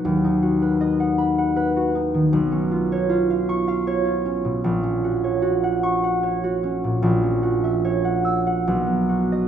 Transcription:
\new Staff \with { instrumentName = "Harp" } { \time 3/4 \key fis \major \tempo 4 = 77 << { b''4. b''4.~ | b''4. cis'''4.~ | cis'''4. cis'''4.~ | cis'''4. e'''8 r8. dis''16 | } \\ { <dis, fis dis' fis' b' dis'' fis''>16 dis'16 fis'16 b'16 dis''16 fis''8 fis''16 b'16 fis'16 dis'16 dis16 | b,,16 cis'16 eis'16 cis''16 eis'16 eis''8 eis''16 cis''16 eis'16 cis'16 b,16 | ais,,16 cis'16 fis'16 cis''16 fis'16 fis''8 fis''16 cis''16 fis'16 cis'16 ais,16 | ais,,16 cis'16 fis'16 e''16 cis''16 fis''8 fis''16 b,,16 b16 fis'8 | } >> }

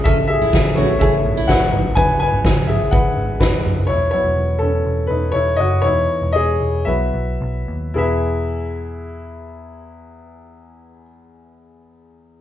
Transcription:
<<
  \new Staff \with { instrumentName = "Upright piano" } { \time 4/4 \key e \major \tempo 4 = 119 <a' e''>8 <gis' e''>4 <e' cis''>8 <a' e''>8 r8 <b' fis''>4 | <b' gis''>8 <b' gis''>4 <gis' e''>8 <b' fis''>8 r8 <dis' b'>4 | <e' cis''>8 cis''4 <cis' a'>4 <dis' b'>8 <e' cis''>8 <fis' dis''>8 | <e' cis''>4 <gis' dis''>4 <b' e''>4. r8 |
<e' gis' b' e''>1~ | <e' gis' b' e''>1 | }
  \new Staff \with { instrumentName = "Upright piano" } { \time 4/4 \key e \major r4. <a b cis'>4. r8 <fis b dis'>8~ | <fis b dis'>2.~ <fis b dis'>8 r8 | r8 <fis b e'>4. r2 | <e b dis'>4. r8 <fis b e'>2 |
e,1~ | e,1 | }
  \new Staff \with { instrumentName = "Steel-string acoustic guitar" } { \time 4/4 \key e \major cis'16 r8 e'8 r16 fis'16 r16 gis'16 r8 e'8 r8. | r1 | r1 | r1 |
r1 | r1 | }
  \new Staff \with { instrumentName = "Picked electric bass" } { \clef bass \time 4/4 \key e \major a,,8 r16 a,,16 a,,8 a,,8 a,,8 a,,8 a,,8 gis,,8~ | gis,,8 r16 gis,,16 gis,,8 gis,,8 gis,,8 gis,,8 gis,,8 fis,,8 | e,,8 r16 e,,16 e,,8 e,,8 e,,8 e,,8 e,,8 fis,,8 | e,,8 r16 e,,16 e,,8 e,,8 b,,8 b,,8 b,,8 dis,8 |
e,,1~ | e,,1 | }
  \new DrumStaff \with { instrumentName = "Drums" } \drummode { \time 4/4 <bd cymr>8 <cymr tomfh>16 cymr16 <bd cymr sn>8 <cymr tomfh>16 cymr16 <bd cymr>8 <cymr tomfh>8 <bd cymr sn>8 <cymr tomfh>8 | <bd cymr>8 <cymr tomfh>8 <bd cymr sn>8 <cymr tomfh>8 <bd cymr>8 cymr8 <bd cymr sn>8 <cymr tomfh>8 | r4 r4 r4 r4 | r4 r4 r4 r4 |
r4 r4 r4 r4 | r4 r4 r4 r4 | }
>>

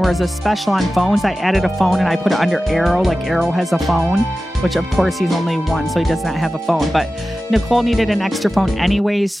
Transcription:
<<
  \new Staff \with { instrumentName = "Vibraphone" } { \time 4/4 \key a \minor \tempo 4 = 80 f''8 g''8 a''4 g''4 dis''8. r16 | e''4 g''8 a''8 c'''8 c'''8 b''8 a''8 | g''4 e''2 r4 | }
  \new Staff \with { instrumentName = "Violin section" } { \time 4/4 \key a \minor <a f' d''>2 <b ais' dis''>2 | <e' c'' g''>1 | <cis' bes' e''>1 | }
  \new Staff \with { instrumentName = "Reed electric piano" } { \time 4/4 \key a \minor <d d' f' c'' f''>4.~ <d d' f' c'' f''>16 r16 <g g' ais' b' dis'' f''>8 <g g' ais' b' dis'' g''>4 <g g' ais' b' dis'' g''>8 | <c' g' a' d'' dis'' e''>4.~ <c' g' a' d'' dis'' e''>16 r8. <c' g' a' d'' g''>4 <c' g' a' d'' e''>8 | <a e' g' bes' cis''>4.~ <a e' g' bes' cis''>16 r8. <a e' g' bes' e''>4 <a e' g' bes' cis''>8 | }
  \new Staff \with { instrumentName = "Clean electric guitar" } { \time 4/4 \key a \minor r2. <g' dis''>8 <dis' b'>16 <cis' ais'>16~ | <cis' ais'>16 r4 <g' e''>16 <e' c''>8 <d' b'>16 <c' a'>4. r16 | r1 | }
  \new Staff \with { instrumentName = "Fingered electric bass" } { \clef bass \time 4/4 \key a \minor d,8. r16 b,,8 a,,16 r16 g,,8 f,,16 r4 r16 | c,8. r16 d,8 c,16 r16 c,8 e,16 r8. g,,8 | a,,8. r16 cis,8 bes,,16 r16 a,,8 g,,16 r8 bes,,16 cis,8 | }
  \new DrumStaff \with { instrumentName = "Drums" } \drummode { \time 4/4 <hh bd>16 hh16 hh16 hh16 <hh sn>16 hh16 hh16 hh16 <hh bd>16 hh16 hh16 hh16 <hh sn>16 hh16 <hh bd>16 <hh bd>16 | <hh bd>16 hh16 hh16 hh16 <hh sn>16 hh16 hh16 <hh sn>16 <hh bd>16 hh16 <hh bd>16 hh16 <hh sn>16 hh16 <hh bd>16 hh16 | <hh bd>16 hh16 hh16 hh16 <hh sn>16 hh16 hh16 hh16 <hh bd>16 hh16 <hh bd>16 hh16 <hh sn>16 hh16 <hh bd>16 <hh bd>16 | }
>>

